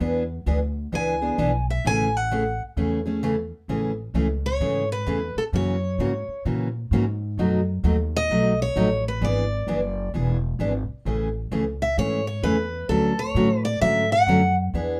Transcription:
0.00 upright bass E2, steel-string acoustic guitar E3 B3 D4 G#4
0.46 upright bass D2, steel-string acoustic guitar E3 B3 D4 G#4
0.92 upright bass C#2, steel-string acoustic guitar E3 B3 D4 G#4 G#5
1.22 steel-string acoustic guitar B3 D4 G#4
1.38 upright bass B1, steel-string acoustic guitar E3 B3 D4 G#4
1.70 steel-string acoustic guitar E5
1.85 upright bass A1, steel-string acoustic guitar C#3 E3 A3 C#4 G#4 G#5
2.17 steel-string acoustic guitar F#5
2.31 steel-string acoustic guitar C#3 E3 A3 C#4 G#4
2.77 upright bass E2, steel-string acoustic guitar C#3 E3 A3 C#4 G#4
3.06 steel-string acoustic guitar A3 C#4 G#4
3.23 steel-string acoustic guitar C#3 E3 A3 C#4 G#4
3.68 upright bass A1, steel-string acoustic guitar C#3 E3 A3 C#4 G#4
4.14 upright bass C#2, steel-string acoustic guitar C#3 E3 A3 C#4 G#4
4.46 steel-string acoustic guitar C#5
4.60 upright bass G#2, steel-string acoustic guitar C#3 E3 A3 C#4 G#4
4.92 steel-string acoustic guitar B4
5.06 upright bass E2, steel-string acoustic guitar C#3 E3 A3 C#4 G#4
5.36 steel-string acoustic guitar A4, muted upright bass stroke
5.52 upright bass F#2, steel-string acoustic guitar C#3 E3 A#3 C#4 F#4 C#5
5.98 upright bass G#2, steel-string acoustic guitar C#3 E3 A#3 C#4 F#4
6.28 muted upright bass stroke
6.45 upright bass A#2, steel-string acoustic guitar C#3 E3 A#3 C#4 F#4
6.91 upright bass G#2, steel-string acoustic guitar C#3 E3 A#3 C#4 F#4
7.38 upright bass F#2, steel-string acoustic guitar B2 F#3 A3 D#4 F#4
7.83 upright bass D#2, steel-string acoustic guitar B2 F#3 A3 D#4 F#4
8.16 steel-string acoustic guitar D#5
8.30 upright bass B1, steel-string acoustic guitar B2 F#3 A3 D#4 F#4
8.62 steel-string acoustic guitar C#5
8.76 upright bass A1, steel-string acoustic guitar B2 F#3 A3 D#4 F#4
9.08 steel-string acoustic guitar B4
9.21 upright bass G#1, steel-string acoustic guitar E3 B3 D4 G#4 D5
9.67 upright bass F#1, steel-string acoustic guitar E3 B3 D4 G#4
10.14 upright bass E1, steel-string acoustic guitar E3 B3 D4 G#4
10.59 upright bass G#1, steel-string acoustic guitar E3 B3 D4 G#4
10.88 muted upright bass stroke
11.05 upright bass A1, steel-string acoustic guitar C#3 E3 A3 C#4 G#4
11.51 upright bass C#2, steel-string acoustic guitar C#3 E3 A3 C#4 G#4
11.82 steel-string acoustic guitar E5
11.97 upright bass G#2, steel-string acoustic guitar C#3 E3 A3 C#4 G#4 C#5
12.27 steel-string acoustic guitar C#5
12.43 upright bass E2, steel-string acoustic guitar C#3 E3 A3 C#4 G#4 B4
12.89 upright bass D2, steel-string acoustic guitar D3 F#3 A3 C#4 F#4 A4
13.19 steel-string acoustic guitar C#5
13.35 upright bass A2, steel-string acoustic guitar D3 F#3 A3 C#4 F#4
13.65 steel-string acoustic guitar D5
13.81 upright bass G#2, steel-string acoustic guitar D3 F#3 A3 C#4 F#4 E5
14.12 steel-string acoustic guitar F#5
14.27 upright bass F#2, steel-string acoustic guitar D3 F#3 A3 C#4 F#4
14.74 upright bass E2, steel-string acoustic guitar E3 B3 D4 G#4

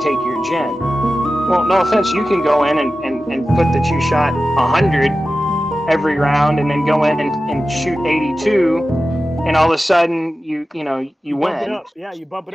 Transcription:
Already playing: grand piano C#2 B3 E4 F#4 D#5, flute C#6
0.15 grand piano F#4
0.36 grand piano E4, flute B5
0.59 grand piano B3
0.80 grand piano C#2, flute C#6
1.03 grand piano A#3
1.25 grand piano D#4, flute D#6
1.48 grand piano A#3
1.71 grand piano F#4, flute E6
1.94 grand piano A#3
2.16 grand piano F#4, flute C#6
2.39 grand piano D#5
2.60 grand piano D#4
2.84 grand piano E4
3.05 grand piano D#4
3.27 grand piano A#3
3.47 grand piano E1 E2, flute G#5
3.69 grand piano B3
3.90 grand piano E4, flute B5
4.12 grand piano B3
4.35 grand piano G#4, flute A#5
4.58 grand piano B3
4.80 grand piano D#2, flute G5
5.02 grand piano G3
5.25 grand piano G4, flute C6
5.48 grand piano G3
5.71 grand piano A#4, flute A#5
5.94 grand piano G3
6.16 grand piano D2, flute F#5
6.39 grand piano A3
6.62 grand piano D4, flute B5
6.84 grand piano A3
7.07 grand piano F#4, flute A5
7.29 grand piano A3
7.52 grand piano C#2, flute F5
7.74 grand piano C4
7.96 grand piano F4, flute A#5
8.19 grand piano C4
8.41 grand piano G#4, flute C5
8.65 grand piano C4
8.88 grand piano E1 E2, flute E5
9.13 grand piano B3
9.38 grand piano D#4, flute A#5
9.61 grand piano B3

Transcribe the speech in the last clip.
take your GHIN. Well, no offense, you can go in and, and, and put that you shot 100 every round and then go in and, and shoot 82 and all of a sudden you you know you, you win yeah you bump it